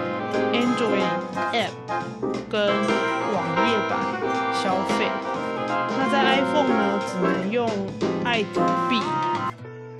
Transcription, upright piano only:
0.34 0.52 G#3 medium
0.34 0.53 C4 soft
0.34 0.53 D#4 soft
0.34 0.53 G4 medium
0.88 0.99 G#3 medium
0.88 0.99 C4 soft
0.88 0.99 D#4 soft
0.88 0.99 G#4 medium
2.22 2.33 G#3 medium
2.22 2.33 C4 soft
2.22 2.34 D#4 soft
2.22 2.34 G4 medium
2.88 3.00 A#3 soft
2.88 3.00 C4 soft
2.88 3.00 E4 soft
2.88 3.00 G4 soft
4.21 4.33 A#3 medium
4.21 4.33 C4 soft
4.21 4.33 E4 soft
4.21 4.34 G4 medium
6.21 6.65 F#3 medium
6.21 6.65 A#3 medium
6.21 6.66 C4 medium
6.21 6.66 F4 medium
6.68 6.87 G3 soft
6.68 6.87 A#3 soft
6.68 6.87 C#4 soft
6.68 6.87 F4 medium
7.21 7.33 G3 medium
7.21 7.33 A#3 medium
7.21 7.34 C#4 medium
7.21 7.34 E4 medium
8.02 8.20 F3 medium
8.02 8.20 G#3 soft
8.02 8.20 C4 soft
8.02 8.21 D#4 medium
8.02 8.21 G4 medium
8.56 8.67 F3 medium
8.56 8.67 G#3 medium
8.56 8.67 C4 medium
8.56 8.67 D#4 medium
8.56 8.67 F4 medium

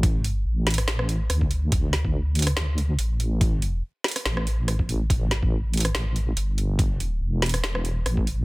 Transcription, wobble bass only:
0.00 0.19 A1 loud
0.19 0.44 G#1 loud
0.45 1.28 A1 medium
1.30 1.71 D2 loud
1.72 2.55 D2 loud
2.57 2.97 D2 medium
2.99 3.82 A1 loud
4.26 5.09 A1 loud
5.10 5.93 A1 loud
5.94 6.35 A1 loud
6.37 7.20 G1 loud
7.21 8.04 E1 loud
8.06 8.44 A1 loud

